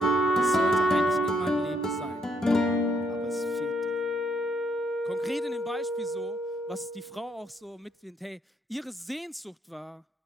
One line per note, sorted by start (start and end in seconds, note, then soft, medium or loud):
0.00 2.04 F#4 medium
0.00 0.27 A4 medium
0.36 0.49 B3 medium
0.54 0.67 E4 medium
0.73 0.86 A4 medium
0.91 1.17 D4 medium
1.28 1.41 A4 medium
1.47 1.74 D4 soft
1.84 2.12 A4 soft
2.23 2.37 B3 soft
2.42 7.00 A#3 soft
2.42 7.00 A#4 medium
2.46 7.04 D4 soft
2.51 2.54 F4 soft
2.55 7.12 A#4 soft